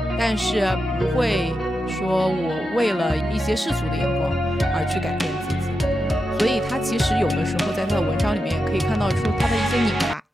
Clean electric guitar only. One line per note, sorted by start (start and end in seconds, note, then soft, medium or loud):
0.00 0.11 D#4 medium
0.10 0.39 F4 medium
0.40 0.70 F#4 medium
0.70 1.00 F4 medium
1.00 1.30 D#4 medium
1.30 1.59 F#4 medium
1.60 1.88 F#4 medium
1.90 2.20 F#4 medium
2.20 2.49 C#4 medium
2.49 2.80 D#4 medium
2.79 3.10 F4 medium
3.10 3.39 D#4 medium
3.40 3.70 C#4 medium
3.69 3.99 F4 medium
4.00 4.29 F4 medium
4.31 4.60 F4 medium
4.60 4.90 D#4 medium
4.90 5.20 F3 medium
5.20 5.50 F#4 medium
5.50 5.80 F3 medium
5.80 6.10 D#4 medium
6.11 6.39 F#4 medium
6.40 6.70 F#4 medium
6.71 7.01 F#4 medium
7.01 7.31 D#4 medium
7.30 7.60 F3 medium
7.61 7.90 F#4 medium
7.91 8.20 F4 medium
8.21 8.50 D#4 medium
8.52 8.79 F#4 medium
8.80 9.09 F#4 medium
9.11 9.40 F#4 medium
9.40 9.70 C#4 loud
9.71 10.01 F#4 medium
10.01 10.13 D#4 medium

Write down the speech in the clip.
但是不会说我为了一些世俗的眼光而去改变自己。嗯所以他其实有的时候在他的文章里面也可以看到出他的一些拧巴。